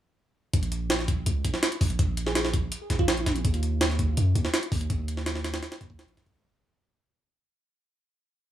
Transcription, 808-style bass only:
0, 0, Header, 1, 2, 480
1, 0, Start_track
1, 0, Key_signature, -5, "minor"
1, 0, Tempo, 363636
1, 708, Time_signature, 4, 2, 24, 8
1, 11242, End_track
2, 0, Start_track
2, 0, Title_t, "808-style bass"
2, 0, Program_c, 0, 38
2, 707, Note_on_c, 0, 34, 94
2, 1648, Note_off_c, 0, 34, 0
2, 1668, Note_on_c, 0, 37, 83
2, 1884, Note_off_c, 0, 37, 0
2, 1909, Note_on_c, 0, 34, 105
2, 2016, Note_off_c, 0, 34, 0
2, 2389, Note_on_c, 0, 34, 95
2, 2604, Note_off_c, 0, 34, 0
2, 2628, Note_on_c, 0, 34, 96
2, 3568, Note_off_c, 0, 34, 0
2, 3829, Note_on_c, 0, 34, 102
2, 4289, Note_off_c, 0, 34, 0
2, 4310, Note_on_c, 0, 34, 105
2, 4525, Note_off_c, 0, 34, 0
2, 4550, Note_on_c, 0, 39, 98
2, 5489, Note_off_c, 0, 39, 0
2, 5509, Note_on_c, 0, 42, 82
2, 5724, Note_off_c, 0, 42, 0
2, 5747, Note_on_c, 0, 39, 104
2, 5855, Note_off_c, 0, 39, 0
2, 6227, Note_on_c, 0, 39, 96
2, 6443, Note_off_c, 0, 39, 0
2, 6468, Note_on_c, 0, 39, 101
2, 7409, Note_off_c, 0, 39, 0
2, 7667, Note_on_c, 0, 39, 102
2, 7898, Note_off_c, 0, 39, 0
2, 7906, Note_on_c, 0, 34, 78
2, 8123, Note_off_c, 0, 34, 0
2, 8147, Note_on_c, 0, 34, 98
2, 8256, Note_off_c, 0, 34, 0
2, 8266, Note_on_c, 0, 37, 94
2, 8374, Note_off_c, 0, 37, 0
2, 11242, End_track
0, 0, End_of_file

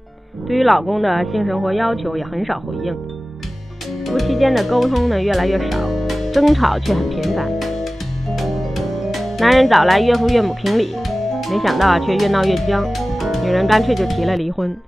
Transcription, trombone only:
0, 0, Header, 1, 2, 480
1, 0, Start_track
1, 0, Key_signature, 5, "minor"
1, 0, Tempo, 380952
1, 495, Time_signature, 4, 2, 24, 8
1, 18106, End_track
2, 0, Start_track
2, 0, Title_t, "Trombone"
2, 0, Program_c, 0, 57
2, 4846, Note_on_c, 0, 54, 47
2, 5110, Note_off_c, 0, 54, 0
2, 5118, Note_on_c, 0, 54, 64
2, 5278, Note_off_c, 0, 54, 0
2, 5316, Note_on_c, 0, 54, 61
2, 6042, Note_off_c, 0, 54, 0
2, 6742, Note_on_c, 0, 54, 53
2, 7024, Note_off_c, 0, 54, 0
2, 7034, Note_on_c, 0, 54, 54
2, 7194, Note_off_c, 0, 54, 0
2, 7219, Note_on_c, 0, 54, 68
2, 7952, Note_off_c, 0, 54, 0
2, 8650, Note_on_c, 0, 52, 53
2, 8936, Note_off_c, 0, 52, 0
2, 8958, Note_on_c, 0, 54, 67
2, 9115, Note_off_c, 0, 54, 0
2, 9143, Note_on_c, 0, 56, 66
2, 9873, Note_off_c, 0, 56, 0
2, 10412, Note_on_c, 0, 56, 65
2, 10561, Note_off_c, 0, 56, 0
2, 10591, Note_on_c, 0, 55, 54
2, 10866, Note_off_c, 0, 55, 0
2, 10890, Note_on_c, 0, 51, 58
2, 11040, Note_off_c, 0, 51, 0
2, 11064, Note_on_c, 0, 53, 54
2, 11343, Note_off_c, 0, 53, 0
2, 11364, Note_on_c, 0, 55, 65
2, 11517, Note_off_c, 0, 55, 0
2, 11540, Note_on_c, 0, 56, 73
2, 11820, Note_off_c, 0, 56, 0
2, 11830, Note_on_c, 0, 53, 67
2, 11990, Note_off_c, 0, 53, 0
2, 12004, Note_on_c, 0, 54, 53
2, 12289, Note_off_c, 0, 54, 0
2, 12297, Note_on_c, 0, 56, 70
2, 12463, Note_off_c, 0, 56, 0
2, 12478, Note_on_c, 0, 58, 63
2, 12769, Note_off_c, 0, 58, 0
2, 12792, Note_on_c, 0, 58, 66
2, 13239, Note_off_c, 0, 58, 0
2, 13758, Note_on_c, 0, 58, 64
2, 13915, Note_off_c, 0, 58, 0
2, 13942, Note_on_c, 0, 56, 61
2, 14223, Note_off_c, 0, 56, 0
2, 14240, Note_on_c, 0, 60, 75
2, 14396, Note_off_c, 0, 60, 0
2, 14424, Note_on_c, 0, 64, 72
2, 14704, Note_off_c, 0, 64, 0
2, 14719, Note_on_c, 0, 60, 63
2, 14876, Note_off_c, 0, 60, 0
2, 14908, Note_on_c, 0, 61, 79
2, 15187, Note_off_c, 0, 61, 0
2, 15199, Note_on_c, 0, 59, 71
2, 15357, Note_off_c, 0, 59, 0
2, 15374, Note_on_c, 0, 58, 55
2, 15660, Note_off_c, 0, 58, 0
2, 15700, Note_on_c, 0, 56, 71
2, 15848, Note_off_c, 0, 56, 0
2, 15864, Note_on_c, 0, 54, 58
2, 16146, Note_off_c, 0, 54, 0
2, 16153, Note_on_c, 0, 58, 73
2, 16314, Note_off_c, 0, 58, 0
2, 16341, Note_on_c, 0, 59, 74
2, 16625, Note_off_c, 0, 59, 0
2, 16641, Note_on_c, 0, 56, 77
2, 16799, Note_off_c, 0, 56, 0
2, 16819, Note_on_c, 0, 54, 59
2, 17104, Note_off_c, 0, 54, 0
2, 17128, Note_on_c, 0, 56, 64
2, 17283, Note_off_c, 0, 56, 0
2, 17314, Note_on_c, 0, 58, 69
2, 17593, Note_off_c, 0, 58, 0
2, 17612, Note_on_c, 0, 58, 75
2, 18055, Note_off_c, 0, 58, 0
2, 18106, End_track
0, 0, End_of_file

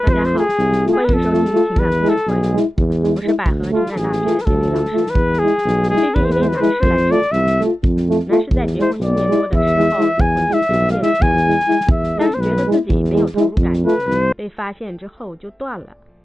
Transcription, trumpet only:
0, 0, Header, 1, 2, 480
1, 0, Start_track
1, 0, Tempo, 481928
1, 80, Time_signature, 7, 3, 24, 8
1, 14268, End_track
2, 0, Start_track
2, 0, Title_t, "Trumpet"
2, 0, Program_c, 0, 56
2, 0, Note_on_c, 0, 71, 92
2, 89, Note_on_c, 0, 72, 90
2, 104, Note_off_c, 0, 71, 0
2, 130, Note_on_c, 0, 71, 82
2, 145, Note_off_c, 0, 72, 0
2, 252, Note_on_c, 0, 72, 79
2, 267, Note_off_c, 0, 71, 0
2, 380, Note_off_c, 0, 72, 0
2, 386, Note_on_c, 0, 68, 93
2, 850, Note_off_c, 0, 68, 0
2, 924, Note_on_c, 0, 68, 85
2, 1041, Note_on_c, 0, 71, 45
2, 1056, Note_off_c, 0, 68, 0
2, 1128, Note_on_c, 0, 69, 72
2, 1143, Note_off_c, 0, 71, 0
2, 1787, Note_on_c, 0, 71, 93
2, 1802, Note_off_c, 0, 69, 0
2, 2084, Note_on_c, 0, 69, 88
2, 2099, Note_off_c, 0, 71, 0
2, 2280, Note_on_c, 0, 68, 68
2, 2295, Note_off_c, 0, 69, 0
2, 2565, Note_off_c, 0, 68, 0
2, 3728, Note_on_c, 0, 65, 72
2, 3874, Note_off_c, 0, 65, 0
2, 3902, Note_on_c, 0, 69, 57
2, 3959, Note_on_c, 0, 68, 78
2, 3974, Note_off_c, 0, 69, 0
2, 4397, Note_on_c, 0, 71, 49
2, 4412, Note_off_c, 0, 68, 0
2, 4436, Note_on_c, 0, 69, 63
2, 4451, Note_off_c, 0, 71, 0
2, 5080, Note_on_c, 0, 71, 81
2, 5095, Note_off_c, 0, 69, 0
2, 5366, Note_on_c, 0, 68, 92
2, 5381, Note_off_c, 0, 71, 0
2, 5866, Note_off_c, 0, 68, 0
2, 5872, Note_on_c, 0, 68, 88
2, 6121, Note_on_c, 0, 71, 71
2, 6136, Note_off_c, 0, 68, 0
2, 6222, Note_on_c, 0, 72, 60
2, 6237, Note_off_c, 0, 71, 0
2, 6297, Note_on_c, 0, 71, 77
2, 6312, Note_off_c, 0, 72, 0
2, 6390, Note_on_c, 0, 72, 59
2, 6405, Note_off_c, 0, 71, 0
2, 6456, Note_on_c, 0, 71, 66
2, 6471, Note_off_c, 0, 72, 0
2, 6540, Note_on_c, 0, 72, 71
2, 6555, Note_off_c, 0, 71, 0
2, 6555, Note_on_c, 0, 71, 93
2, 6570, Note_off_c, 0, 72, 0
2, 6777, Note_on_c, 0, 72, 93
2, 6792, Note_off_c, 0, 71, 0
2, 7087, Note_on_c, 0, 74, 90
2, 7102, Note_off_c, 0, 72, 0
2, 7289, Note_on_c, 0, 76, 96
2, 7304, Note_off_c, 0, 74, 0
2, 7588, Note_off_c, 0, 76, 0
2, 8780, Note_on_c, 0, 72, 79
2, 8875, Note_off_c, 0, 72, 0
2, 9001, Note_on_c, 0, 74, 73
2, 9465, Note_off_c, 0, 74, 0
2, 9513, Note_on_c, 0, 76, 90
2, 10167, Note_on_c, 0, 80, 80
2, 10182, Note_off_c, 0, 76, 0
2, 10492, Note_on_c, 0, 76, 91
2, 10507, Note_off_c, 0, 80, 0
2, 10867, Note_off_c, 0, 76, 0
2, 10873, Note_on_c, 0, 77, 68
2, 10977, Note_on_c, 0, 76, 94
2, 10992, Note_off_c, 0, 77, 0
2, 11177, Note_on_c, 0, 80, 89
2, 11192, Note_off_c, 0, 76, 0
2, 11840, Note_off_c, 0, 80, 0
2, 11860, Note_on_c, 0, 76, 70
2, 12142, Note_on_c, 0, 69, 80
2, 12157, Note_off_c, 0, 76, 0
2, 12291, Note_on_c, 0, 72, 53
2, 12306, Note_off_c, 0, 69, 0
2, 12358, Note_on_c, 0, 71, 66
2, 12373, Note_off_c, 0, 72, 0
2, 12639, Note_off_c, 0, 71, 0
2, 13803, Note_on_c, 0, 71, 77
2, 14014, Note_off_c, 0, 71, 0
2, 14014, Note_on_c, 0, 71, 93
2, 14123, Note_off_c, 0, 71, 0
2, 14123, Note_on_c, 0, 72, 93
2, 14268, Note_off_c, 0, 72, 0
2, 14268, End_track
0, 0, End_of_file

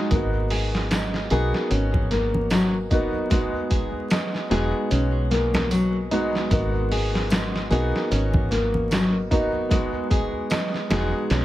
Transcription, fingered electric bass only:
0, 0, Header, 1, 2, 480
1, 0, Start_track
1, 0, Key_signature, 5, "minor"
1, 0, Tempo, 800000
1, 67, Time_signature, 4, 2, 24, 8
1, 6866, End_track
2, 0, Start_track
2, 0, Title_t, "Fingered electric bass"
2, 0, Program_c, 0, 33
2, 67, Note_on_c, 0, 32, 89
2, 767, Note_off_c, 0, 32, 0
2, 789, Note_on_c, 0, 35, 95
2, 909, Note_off_c, 0, 35, 0
2, 1027, Note_on_c, 0, 32, 85
2, 1967, Note_off_c, 0, 32, 0
2, 2708, Note_on_c, 0, 28, 93
2, 2828, Note_off_c, 0, 28, 0
2, 2950, Note_on_c, 0, 35, 86
2, 3889, Note_off_c, 0, 35, 0
2, 3906, Note_on_c, 0, 32, 91
2, 4607, Note_off_c, 0, 32, 0
2, 4626, Note_on_c, 0, 35, 97
2, 4748, Note_off_c, 0, 35, 0
2, 4870, Note_on_c, 0, 32, 82
2, 5809, Note_off_c, 0, 32, 0
2, 6547, Note_on_c, 0, 28, 95
2, 6668, Note_off_c, 0, 28, 0
2, 6783, Note_on_c, 0, 35, 85
2, 6866, Note_off_c, 0, 35, 0
2, 6866, End_track
0, 0, End_of_file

